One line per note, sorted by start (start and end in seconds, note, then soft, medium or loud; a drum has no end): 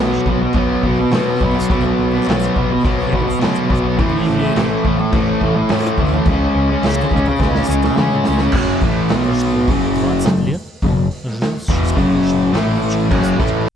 0.00 0.16 B1 medium
0.00 0.27 B2 loud
0.00 0.29 F#3 loud
0.00 0.31 B3 loud
0.26 0.45 B1 medium
0.26 0.53 B2 medium
0.26 0.42 F#3 medium
0.26 kick medium
0.31 0.40 B3 medium
0.41 muted distorted electric guitar stroke medium
0.53 0.74 B1 loud
0.53 0.82 B2 medium
0.53 0.84 F#3 medium
0.53 kick loud
0.53 crash medium
0.58 0.85 B3 medium
0.83 1.03 B1 loud
0.83 1.10 B2 medium
0.83 0.99 F#3 medium
0.83 0.98 B3 medium
0.83 kick medium
0.99 muted distorted electric guitar stroke medium
1.11 1.31 B2 loud
1.11 1.40 B2 medium
1.11 1.41 F#3 medium
1.11 1.43 B3 loud
1.11 snare loud
1.11 crash medium
1.41 1.60 B1 medium
1.41 1.68 B2 medium
1.41 1.57 F#3 medium
1.41 1.54 B3 medium
1.41 kick medium
1.55 1.70 F#3 medium
1.55 1.71 B3 medium
1.69 1.89 B1 loud
1.69 2.26 B2 medium
1.69 2.15 F#3 medium
1.69 2.12 B3 loud
1.69 kick loud
1.69 crash medium
1.98 2.17 B1 medium
2.13 2.28 F#3 medium
2.13 2.29 B3 medium
2.27 2.46 B1 loud
2.27 2.54 B2 medium
2.27 2.56 F#3 loud
2.27 2.57 B3 loud
2.27 snare loud
2.27 crash medium
2.55 2.75 B1 loud
2.55 2.83 B2 medium
2.55 2.71 F#3 medium
2.55 2.70 B3 medium
2.55 kick medium
2.71 muted distorted electric guitar stroke medium
2.84 3.03 B1 loud
2.84 3.11 B2 medium
2.84 3.13 F#3 medium
2.84 3.14 B3 medium
2.84 kick loud
2.84 crash medium
3.12 3.32 B1 medium
3.12 3.38 B2 medium
3.12 3.26 F#3 medium
3.12 3.25 B3 medium
3.12 kick medium
3.27 muted distorted electric guitar stroke medium
3.39 3.68 B2 medium
3.39 3.70 F#3 loud
3.39 3.71 B3 loud
3.39 snare loud
3.39 crash medium
3.44 3.62 B2 loud
3.69 3.99 B1 medium
3.69 3.96 B2 medium
3.69 3.86 F#3 medium
3.69 3.82 B3 medium
3.69 kick medium
3.84 3.98 F#3 medium
3.84 3.96 B3 medium
3.98 4.18 A1 medium
3.98 4.54 A2 medium
3.98 4.44 E3 loud
3.98 4.39 A3 loud
3.98 kick loud
3.98 crash medium
4.28 4.47 A1 medium
4.41 4.57 E3 medium
4.41 4.57 A3 medium
4.55 4.75 A1 medium
4.55 4.82 A2 medium
4.55 4.85 E3 loud
4.55 4.86 A3 loud
4.55 snare loud
4.55 crash medium
4.84 5.04 A1 medium
4.84 5.11 A2 medium
4.84 4.99 E3 medium
4.84 4.97 A3 medium
4.84 kick loud
4.98 muted distorted electric guitar stroke medium
5.12 5.31 A1 loud
5.12 5.39 A2 medium
5.12 5.41 E3 medium
5.12 5.43 A3 medium
5.12 kick loud
5.12 crash medium
5.41 5.60 A1 loud
5.41 5.69 A2 medium
5.41 5.55 E3 medium
5.41 5.54 A3 medium
5.41 kick medium
5.56 muted distorted electric guitar stroke medium
5.69 5.88 A2 loud
5.69 5.98 A2 loud
5.69 6.00 E3 loud
5.69 snare loud
5.69 crash medium
5.74 6.01 A3 loud
5.98 6.17 D2 medium
5.98 6.25 A2 medium
5.98 6.15 E3 medium
5.98 kick loud
6.02 6.12 A3 medium
6.13 6.26 E3 medium
6.13 6.25 A3 medium
6.26 6.46 C#2 loud
6.26 6.83 C#3 medium
6.26 6.72 G#3 medium
6.26 kick loud
6.26 crash medium
6.31 6.69 C#4 loud
6.54 6.73 C#2 medium
6.70 6.85 G#3 medium
6.70 6.86 C#4 medium
6.82 7.01 C#2 medium
6.82 7.12 C#3 medium
6.82 7.14 G#3 loud
6.82 snare loud
6.82 crash medium
6.87 7.14 C#4 loud
7.11 7.31 C#2 medium
7.11 7.40 C#3 medium
7.11 7.28 G#3 medium
7.11 kick medium
7.16 7.27 C#4 medium
7.29 muted distorted electric guitar stroke medium
7.40 7.59 C#2 loud
7.40 7.67 C#3 medium
7.40 7.69 G#3 medium
7.40 kick loud
7.40 snare medium
7.45 7.69 C#4 medium
7.55 snare medium
7.68 7.88 C#2 medium
7.68 7.97 C#3 medium
7.68 7.83 G#3 medium
7.68 7.83 C#4 medium
7.84 muted distorted electric guitar stroke soft
7.84 snare medium
7.96 8.17 C#3 medium
7.96 8.25 C#3 loud
7.96 8.26 G#3 loud
7.96 snare medium
8.00 8.27 C#4 loud
8.24 8.46 C#2 medium
8.24 8.53 C#3 medium
8.24 8.42 G#3 medium
8.24 snare loud
8.28 8.40 C#4 medium
8.38 8.53 C#4 medium
8.38 snare medium
8.44 8.54 G#3 medium
8.52 8.80 F#1 loud
8.52 8.82 F#2 medium
8.52 8.82 C#3 loud
8.52 kick loud
8.52 crash loud
8.56 8.83 F#3 loud
8.81 9.09 A1 loud
8.81 9.11 A2 loud
8.81 9.11 E3 loud
8.81 9.11 A3 loud
8.81 kick loud
8.81 open hi-hat medium
9.09 9.64 B1 medium
9.09 9.68 B2 medium
9.09 9.68 F#3 loud
9.09 snare loud
9.09 open hi-hat medium
9.13 9.68 B3 loud
9.40 open hi-hat medium
9.68 10.21 F#1 loud
9.68 10.24 F#2 medium
9.68 10.25 C#3 medium
9.68 10.26 F#3 loud
9.68 kick loud
9.68 open hi-hat medium
9.96 open hi-hat medium
10.25 10.52 F#1 medium
10.25 10.48 F#2 medium
10.25 10.49 C#3 medium
10.25 snare loud
10.25 open hi-hat medium
10.53 open hi-hat medium
10.82 11.09 F#1 medium
10.82 11.06 F#2 medium
10.82 11.06 C#3 medium
10.82 kick medium
10.82 open hi-hat medium
11.11 open hi-hat medium
11.27 snare soft
11.41 snare loud
11.41 open hi-hat medium
11.68 11.95 E1 medium
11.68 11.96 E2 medium
11.68 11.96 B2 loud
11.68 11.97 E3 loud
11.68 kick loud
11.68 open hi-hat medium
11.96 12.50 F#1 loud
11.96 12.53 F#2 medium
11.96 12.53 C#3 loud
11.96 12.53 F#3 loud
11.96 kick loud
11.96 open hi-hat medium
12.26 open hi-hat medium
12.52 13.06 A1 loud
12.52 13.10 A2 medium
12.52 13.10 E3 loud
12.52 13.10 A3 loud
12.52 snare loud
12.52 open hi-hat medium
12.82 open hi-hat medium
13.09 13.37 F#1 loud
13.09 13.38 F#2 medium
13.09 13.38 C#3 loud
13.09 13.38 F#3 loud
13.09 kick loud
13.09 crash loud
13.38 13.66 A1 loud
13.38 13.68 A2 loud
13.38 13.69 E3 loud
13.38 13.69 A3 loud
13.38 kick loud
13.38 open hi-hat medium